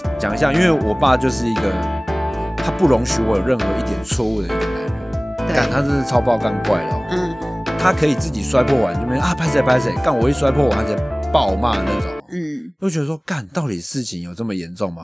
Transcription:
<<
  \new Staff \with { instrumentName = "Soft synth lead" } { \time 4/4 \key a \minor \tempo 4 = 118 d''8 f''8. g''16 a''2~ a''8~ | a''2. r4 | r2 e''4. g''8~ | g''4 a''2~ a''8 r8 |
r4 f''8. a''8. b''4 g''8 | f''8. d''16 d''8. e''16 f''4 r4 | }
  \new Staff \with { instrumentName = "Grand piano" } { \time 4/4 \key a \minor <f a d' e'>8. r16 <f a d' e'>8. r16 <f a d' e'>8. r16 <f a d' e'>8. r16 | <f a d' g'>8. r16 <f a d' e'>8. r16 <f a d' e'>8. r16 <f a d' e'>8. r16 | r8. <e a c' e' a'>4~ <e a c' e' a'>16 r8 <e a c' e' b'>8. r16 <e a c' e' a'>8~ | <e a c' e' a'>16 r16 <e a c' e' a'>16 r16 <e a c' e' g'>4. r8 <e a c' e' a'>16 <e a c' e' a'>16 <e a c' e' a'>8 |
r8. <a d' f' a'>4~ <a d' f' a'>16 r8 <a d' e' f' a'>8. r16 <a d' e' f' b'>8~ | <a d' e' f' b'>16 r16 <a d' e' f' a'>16 r16 <a d' e' f' a'>4. r8 <a d' e' f' a'>16 <a d' e' f' c''>16 <a d' e' f' a'>8 | }
  \new Staff \with { instrumentName = "Analog synth bass" } { \clef bass \time 4/4 \key a \minor d,8 a,,4 c,4. d,4 | d,8 a,,4 c,4. b,,4 | a,,4. a,16 a,,8. a,,8 g,,8 r8 | a,,4. a,16 a,,8. a,,8 a,,8 r8 |
d,4. d16 d,8. d,8 c,8 r8 | d,4. d16 d,8. d,8 c,8 r8 | }
  \new DrumStaff \with { instrumentName = "Drums" } \drummode { \time 4/4 <hh bd>8 hh8 <hc hh sn>8 <hh bd>8 <hh bd>8 hh8 <hc hh sn>8 hh8 | hh8 hh8 <hc hh sn>8 hh8 hh8 hh8 <hc hh sn>8 hho8 | <cymc hh bd>8 hh8 <hc hh sn>8 <hh bd>8 <hh bd>8 hh8 <hc hh sn>8 <hho bd>8 | <hh bd>8 hh8 <hc hh sn>8 <hh bd>8 hh8 hh8 <hc hh sn>8 <hho bd>8 |
<hh bd>8 hh8 <hc hh sn>8 <hh bd>8 <hh bd>8 hh8 <hc hh sn>8 <hho bd>8 | <hh bd>8 hh8 <hc hh sn>8 <hh bd>8 hh8 hh8 <hc hh sn>8 <hh bd>8 | }
>>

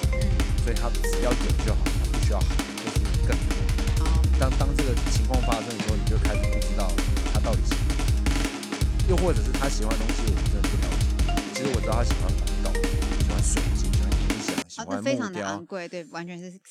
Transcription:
<<
  \new Staff \with { instrumentName = "Synth pluck" } { \time 4/4 \key f \minor \tempo 4 = 164 c''16 c''8 r2 bes'16 bes'16 r8. | r1 | r1 | r2 r8. f''8 r8. |
r4 r16 ees''16 c''16 c''16 r2 | r1 | r1 | r2 r8. f''8 r16 c''8~ |
c''16 c''8 r2 bes'16 bes'16 r8. | r1 | }
  \new Staff \with { instrumentName = "Ambient pad" } { \time 4/4 \key f \minor << { g'1 | bes'1~ | bes'1 | g'1~ |
g'1 | aes'1~ | aes'1 | g'1~ |
g'1 | bes'1 | } \\ { <aes ees' f'>1~ | <aes ees' f'>1~ | <aes ees' f'>1 | <aes ees' f'>1~ |
<aes ees' f'>1~ | <aes ees' f'>1~ | <aes ees' f'>1~ | <aes ees' f'>1~ |
<aes ees' f'>1~ | <aes ees' f'>1 | } >> }
  \new Staff \with { instrumentName = "808-style bass" } { \clef bass \time 4/4 \key f \minor f,,4 ees,,2. | f,,2 r8 f,,8 r4 | f,,4 ees,,2 c,8 c,8 | f,,2 r8 f,,8 r4 |
f,,4 ees,,2. | f,,2 r8 f,,8 r4 | f,,4 ees,,2. | f,,2 r8 f,,8 r4 |
f,,4 ees,,2. | f,,2 r8 f,,8 r4 | }
  \new DrumStaff \with { instrumentName = "Drums" } \drummode { \time 4/4 <bd cymr tamb>8 <bd cymr tamb>16 <bd sn>16 <cymr sn tamb>16 <hh bd>16 <bd cymr tamb>16 cymr16 <cymr tamb>8 <cymr tamb>16 <hh cymr>16 <cymr sn tamb>16 <hh sn>16 <cymr sn tamb>16 <sn tamb>16 | <bd cymr tamb>16 sn16 <bd cymr tamb>8 <hho sn tamb>16 bd16 <cymr tamb>16 <hh sn>16 <bd cymr tamb>16 cymr16 <bd cymr tamb>16 sn16 <cymr sn tamb>16 sn16 <cymr sn tamb>16 sn16 | <bd cymr tamb>16 <sn tamb>16 <bd cymr>16 <bd tamb>16 <cymr sn tamb>16 <hh bd>16 <cymr sn tamb>16 bd16 <bd cymr sn tamb>16 <sn tamb>16 <bd cymr sn tamb>16 <hh bd cymr>16 <sn tamb>16 <bd cymr>16 <bd cymr>16 sn16 | <bd cymr tamb>16 sn16 <bd cymr tamb>8 <hho sn tamb>16 bd16 <cymr sn tamb>16 <hh sn>16 <bd cymr tamb>16 cymr16 <cymr sn tamb>16 sn16 <cymr sn tamb>16 sn16 <cymr tamb>16 sn16 |
<bd cymr tamb>8 <bd cymr tamb>16 <bd sn>16 <cymr sn tamb>16 <hh bd>16 <bd cymr tamb>16 cymr16 <cymr tamb>8 <cymr tamb>16 <hh cymr>16 <hho sn tamb>16 bd16 <cymr sn tamb>16 sn16 | <bd cymr tamb>16 sn16 <bd cymr tamb>8 <hho sn tamb>16 bd16 <cymr sn tamb>16 <hh sn>16 <bd cymr tamb>16 cymr16 <hho sn tamb>32 <hho sn>32 <hho sn>32 <hho sn>32 <cymr sn tamb>16 sn16 <cymr tamb>16 sn16 | <bd cymr tamb>8 <bd cymr tamb>16 <bd sn>16 <cymr sn tamb>16 <hh bd>16 <bd cymr tamb>16 cymr16 <hho sn tamb>16 <hho sn>16 tamb16 hh16 <hho sn tamb>16 sn16 <cymr sn tamb>16 sn16 | <bd cymr tamb>16 sn16 <bd cymr tamb>8 <hho sn tamb>16 bd16 <cymr sn tamb>16 <hh sn>16 <bd cymr tamb>16 cymr16 <cymr sn tamb>16 sn16 <cymr sn tamb>16 sn16 <cymr tamb>16 sn16 |
<bd cymr tamb>8 <bd cymr tamb>16 <bd sn>16 <cymr sn tamb>16 <hh bd>16 <bd cymr tamb>16 cymr16 <cymr tamb>8 <cymr tamb>16 <hh cymr>16 <hho sn tamb>16 bd16 <cymr sn tamb>16 sn16 | <bd cymr tamb>16 sn16 <bd cymr tamb>8 <hho sn tamb>16 bd16 tamb16 hh16 <bd cymr tamb>16 cymr16 <cymr sn tamb>16 sn16 <cymr sn tamb>16 sn16 <hho sn tamb>16 <hho sn>16 | }
>>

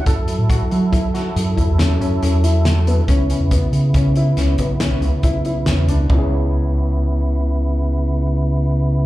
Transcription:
<<
  \new Staff \with { instrumentName = "Grand piano" } { \time 7/4 \key cis \minor \tempo 4 = 139 a'4 fis'8 fis'8 e'8 fis'4 e'8 cis'8 cis'8 cis'8 e'4 b8 | cis'8 cis'8 b4 cis'8 e'8 cis'8 b8 cis'4 e'8 e'8 cis'8 d'8 | <cis' e' gis' cis''>1.~ <cis' e' gis' cis''>4 | }
  \new Staff \with { instrumentName = "Tonewheel organ" } { \time 7/4 \key cis \minor <fis e' a'>1.~ <fis e' a'>4 | <cis b e'>1.~ <cis b e'>4 | <cis b e'>1.~ <cis b e'>4 | }
  \new Staff \with { instrumentName = "Fingered electric bass" } { \clef bass \time 7/4 \key cis \minor fis,8 r16 a,8 r16 fis4. fis,8 e,8. e,16 fis,16 r16 e,2 | cis,8 r16 e,8 r16 cis4. cis,8 b,,8. b,,16 cis,16 r16 b,,4 e,8 cis,8 | cis,1.~ cis,4 | }
  \new DrumStaff \with { instrumentName = "Drums" } \drummode { \time 7/4 <hh bd>8 hh8 <hh bd>8 hh8 <hh bd>8 <hh sn>8 hh8 <hh bd>8 <hh sn>8 hh8 hh8 hh8 <hh sn>8 hh8 | <hh bd>8 hh8 <hh bd>8 hh8 <hh bd>8 hh8 <hh sn>8 <hh bd>8 <hh sn>8 hh8 <hh bd>8 hh8 <hh sn>8 hh8 | <bd tomfh>4 r4 r4 r4 r4 r4 r4 | }
>>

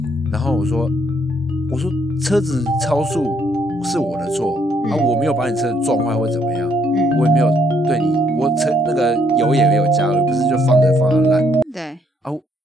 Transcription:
\new Staff \with { instrumentName = "Marimba" } { \time 4/4 \key bes \major \tempo 4 = 105 << { \tuplet 3/2 { r4 ees'8~ } ees'16 r2 r8. | r16 g''8 r2. r16 | r16 f''8 r2. r16 | r16 f''8 r2. r16 |
r16 f''8 r4. ees''8 r4 r16 | } \\ { \tuplet 3/2 { f,8 c4 c8 ees'8 c8 f,8 ees'8 c8 ees'8 c8 ees'8 } | bes,8 d''16 g''16 g'16 g''16 d'16 g''16 f16 g''16 d''16 g''16 g'16 g''16 d'16 g''16 | bes,8 des''16 f''16 f'16 f''16 des'16 f''16 bes,16 des''16 f'16 f''16 f'16 f''16 des'16 f''16 | ees8 ees''16 f''16 f'16 f''16 ees'16 f''16 bes16 f''16 ees''16 f''16 f'16 f''16 ees'16 f''16 |
d8 c''16 f''16 f'16 f''16 c'16 f''16 c8 bes'16 ees''16 ees'16 ees''16 bes16 ees''16 | } >> }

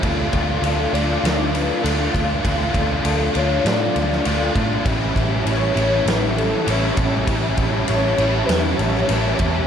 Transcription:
<<
  \new Staff \with { instrumentName = "Soft synth lead" } { \time 4/4 \key a \mixolydian \tempo 4 = 99 r4 a'8 d''8 d''8 b'8 a'8. r16 | r4 a'8 cis''8 d''4. r8 | r4 cis''4 b'8 a'8 cis''8. r16 | r4 cis''4 b'8 cis''4 r8 | }
  \new Staff \with { instrumentName = "Analog synth pad" } { \time 4/4 \key a \mixolydian r1 | r1 | <cis' g' e'' a''>1~ | <cis' g' e'' a''>1 | }
  \new Staff \with { instrumentName = "Overdriven electric guitar" } { \time 4/4 \key a \mixolydian <d a d' f'>8 <a d' f'>8 <d a d' f'>8 <a d' f'>4. <d a d' f'>8 <a d' f'>8 | <d a d' f'>8 <a d' f'>8 <d a d' f'>8 <a d' f'>4. <d a d' f'>8 <a d' f'>8 | <a, e g cis' e'>8 <g cis' e'>8 <e g cis' e'>8 <g cis' e'>4. <e g cis' e'>8 <g cis' e'>8 | <a, e g cis' e'>8 <g cis' e'>8 <e g cis' e'>8 <g cis' e'>4. <e g cis' e'>8 <g cis' e'>8 | }
  \new Staff \with { instrumentName = "Overdriven electric guitar" } { \time 4/4 \key a \mixolydian <d a d' f'>4. <d a d' f'>4. <d a d' f'>4 | <d a d' f'>4. <d a d' f'>4. <d a d' f'>4 | <a, e g cis' e'>4. <a, e g cis' e'>4. <a, e g cis' e'>4 | <a, e g cis' e'>4. <a, e g cis' e'>4. <a, e g cis' e'>4 | }
  \new Staff \with { instrumentName = "Picked electric bass" } { \clef bass \time 4/4 \key a \mixolydian d,8 d,8 d,8 d,8 d,4 d,8 d,8 | d,8 d,8 d,8 d,8 a,8 d,8 d,8 a,8 | a,,8 a,,8 a,,8 a,,8 a,,4 a,,8 a,,8 | a,,8 a,,8 a,,8 a,,8 e,8 a,,8 a,,8 e,8 | }
  \new DrumStaff \with { instrumentName = "Drums" } \drummode { \time 4/4 <bd cymr>8 <bd cymr>8 cymr8 cymr8 <cymr sn>8 cymr8 cymr8 <bd cymr>8 | <bd cymr>8 <bd cymr>8 cymr8 cymr8 <cymr sn>8 cymr16 sn16 cymr8 <bd cymr>8 | <bd cymr>8 <bd cymr>8 cymr8 cymr8 <cymr sn>8 cymr8 cymr8 <bd cymr>8 | <bd cymr>8 <bd cymr>8 cymr8 cymr8 <cymr sn>8 cymr16 sn16 cymr8 <bd cymr>8 | }
>>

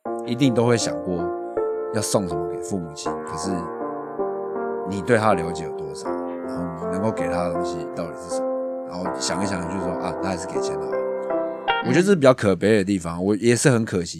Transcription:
<<
  \new Staff \with { instrumentName = "Clean electric guitar" } { \time 4/4 \key bes \lydian \tempo 4 = 80 r1 | r1 | r1 | r2. r8 bes'8 | }
  \new Staff \with { instrumentName = "Upright piano" } { \time 4/4 \key bes \lydian r1 | r1 | r1 | r2 r8 c''8 e''8 g''8 | }
  \new Staff \with { instrumentName = "Upright piano" } { \clef bass \time 4/4 \key bes \lydian bes,8 f8 d'8 f'8 a'4 f'4 | ees,8 bes,8 d8 g8 bes4 g4 | f,8 c8 a8 c'8 f'4 c'4 | c,8 g,8 c8 e8 g4 e4 | }
>>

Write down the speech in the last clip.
一定都会想过。要送什么给父母亲？可是你对他的了解有多少？然后你能够给他的东西到底是什么？然后想一想，就是说啊，那还是给钱好了。我觉得这是比较可悲的地方，我也是很可惜。